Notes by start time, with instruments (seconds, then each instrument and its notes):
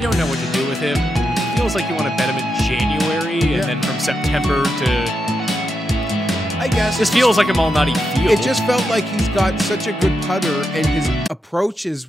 Already playing: clean electric guitar G2 D3, overdriven electric guitar G3 B3 D4 G4
0.02 floor tom
0.12 clean electric guitar E2 B2 F#3 G#3 B3 E4, cello E3, overdriven electric guitar E3, tonewheel organ E4 B4 F#5 G#5, kick, closed hi-hat, crash
0.31 clean electric guitar F#3 G#3 B3 E4, closed hi-hat
0.36 overdriven electric guitar E3
0.52 clean electric guitar E2 B2 F#3 G#3 B3 E4, overdriven electric guitar E3, lead electric guitar E5, snare, closed hi-hat, tambourine
0.75 overdriven electric guitar E3, clean electric guitar F#3 G#3 B3 E4, closed hi-hat
0.94 overdriven electric guitar E2 B2 E3, cello E3, clean electric guitar F#3 G#3 B3 E4, lead electric guitar F#5, kick, closed hi-hat
1.15 clean electric guitar E2 B2 F#3 G#3 B3 E4, cello A#2, overdriven electric guitar E3, lead electric guitar G#5, kick, closed hi-hat
1.35 overdriven electric guitar E3, clean electric guitar F#3 G#3 B3, snare, closed hi-hat, tambourine
1.39 clean electric guitar E4
1.56 cello A2, clean electric guitar A2 E3 G#3 C#4 E4, tonewheel organ C#5 E5, kick, closed hi-hat
1.67 lead electric guitar E5
1.77 clean electric guitar A2 E3 G#3 C#4 E4, lead electric guitar G#5, closed hi-hat
1.91 lead electric guitar F#5
1.98 cello A2, clean electric guitar G#3 C#4 E4, lead electric guitar G#5, closed hi-hat
2.18 clean electric guitar A2 E3 G#3 C#4 E4, snare, closed hi-hat, tambourine
2.38 clean electric guitar G#3 C#4 E4, closed hi-hat
2.59 cello A2, overdriven electric guitar A2, clean electric guitar E3 G#3 C#4 E4, kick, closed hi-hat
2.79 cello G#2, clean electric guitar A2 E3 G#3 C#4 E4, kick, closed hi-hat
2.99 clean electric guitar E3 G#3 C#4 E4, snare, closed hi-hat, tambourine
3.21 clean electric guitar G#3 C#4 E4, closed hi-hat
3.41 clean electric guitar D3 F#3 A3 D4 E4, cello D3, tonewheel organ D5 F#5, kick, closed hi-hat
3.45 overdriven electric guitar F#4
3.62 clean electric guitar A3 D4 E4, overdriven electric guitar F#4, closed hi-hat
3.83 clean electric guitar D3 F#3 A3 D4 E4, overdriven electric guitar F#4, lead electric guitar E5, snare, closed hi-hat, tambourine
4.03 clean electric guitar A3 D4 E4, overdriven electric guitar F#4, lead electric guitar F#5, closed hi-hat
4.24 overdriven electric guitar D3 F#4, cello D3, clean electric guitar F#3 A3 D4, kick, closed hi-hat
4.28 clean electric guitar E4
4.44 cello F#3, clean electric guitar F#3 A3 D4 E4, overdriven electric guitar F#4, lead electric guitar C#6, kick, closed hi-hat
4.48 clean electric guitar D3
4.64 overdriven electric guitar D3, clean electric guitar F#3 A3 D4 E4, lead electric guitar B5, snare, closed hi-hat, tambourine
4.68 overdriven electric guitar F#4
4.86 cello A2, clean electric guitar A2 E3 G#3 C#4 E4, tonewheel organ C#5 E5 A5, lead electric guitar A5, kick, closed hi-hat
5.06 clean electric guitar A2 E3 G#3 C#4 E4, lead electric guitar A5, closed hi-hat
5.28 cello A2, clean electric guitar G#3 C#4 E4, closed hi-hat
5.40 lead electric guitar F#5
5.47 clean electric guitar A2 E3 G#3 C#4 E4, snare, closed hi-hat, tambourine
5.68 clean electric guitar G#3 C#4 E4, lead electric guitar E5, closed hi-hat
5.89 cello A2, overdriven electric guitar A2, clean electric guitar E3 G#3 C#4 E4, kick, closed hi-hat
6.09 cello G#2, clean electric guitar A2 E3 G#3 C#4 E4, closed hi-hat
6.29 cello F#2, clean electric guitar E3 G#3 C#4, snare, closed hi-hat, tambourine
6.33 clean electric guitar E4
6.50 cello E2, clean electric guitar G#3 C#4 E4, closed hi-hat
6.71 clean electric guitar E2 B2 E3 G#3 B3 F#4, cello E2, tonewheel organ E4 B4 F#5, lead electric guitar G#5, kick, crash
6.76 overdriven electric guitar E4
6.92 clean electric guitar E3 G#3 B3 F#4, overdriven electric guitar E4, lead electric guitar B5, closed hi-hat
7.11 clean electric guitar E2 B2 E3 G#3 B3 F#4, lead electric guitar C#6, snare, closed hi-hat, tambourine
7.17 overdriven electric guitar E4
7.33 clean electric guitar E3 G#3 B3 F#4, overdriven electric guitar E4, closed hi-hat
7.48 lead electric guitar B5
7.54 cello E2, overdriven electric guitar E2 B2 E4, clean electric guitar E3 G#3 B3 F#4, lead electric guitar B5, kick, closed hi-hat
7.74 clean electric guitar E2 B2 E3 G#3 B3 F#4, cello E3, overdriven electric guitar E4, kick, closed hi-hat
7.95 clean electric guitar E3 G#3 B3 F#4, overdriven electric guitar E4, lead electric guitar F#5, snare, closed hi-hat, tambourine
8.15 cello A2, clean electric guitar E3 G#3 C#4 E4, tonewheel organ C#5 E5 A5, lead electric guitar A5, kick, closed hi-hat
8.20 clean electric guitar A2
8.36 clean electric guitar A2 E3 G#3 C#4 E4, closed hi-hat
8.57 cello A2, clean electric guitar G#3 C#4 E4, closed hi-hat
8.77 clean electric guitar A2 E3 G#3 C#4 E4, snare, closed hi-hat, tambourine
8.98 clean electric guitar G#3 C#4 E4, closed hi-hat
9.17 overdriven electric guitar A2, cello A2, clean electric guitar E3 G#3, kick, closed hi-hat
9.22 clean electric guitar C#4 E4
9.38 cello G#2, clean electric guitar E3 G#3 C#4 E4, kick, closed hi-hat
9.43 clean electric guitar A2
9.60 clean electric guitar E3 G#3 C#4 E4, snare, closed hi-hat, tambourine
9.80 clean electric guitar G#3 C#4 E4, closed hi-hat
10.01 clean electric guitar D3 F#3 A3 D4 E4, cello D3, overdriven electric guitar F#4, tonewheel organ D5 F#5, kick, closed hi-hat
10.22 clean electric guitar A3 D4 E4, overdriven electric guitar F#4, closed hi-hat
10.42 clean electric guitar D3 F#3 A3 D4, overdriven electric guitar F#4, lead electric guitar D5, snare, closed hi-hat, tambourine
10.47 clean electric guitar E4
10.63 clean electric guitar A3 D4 E4, overdriven electric guitar F#4, closed hi-hat
10.83 overdriven electric guitar D3 F#4, cello D3, clean electric guitar F#3 A3 D4 E4, lead electric guitar F#5, kick, closed hi-hat
11.05 cello B2, clean electric guitar F#3 A3 D4 E4, overdriven electric guitar F#4, kick, closed hi-hat
11.09 clean electric guitar D3, lead electric guitar E5
11.25 overdriven electric guitar D3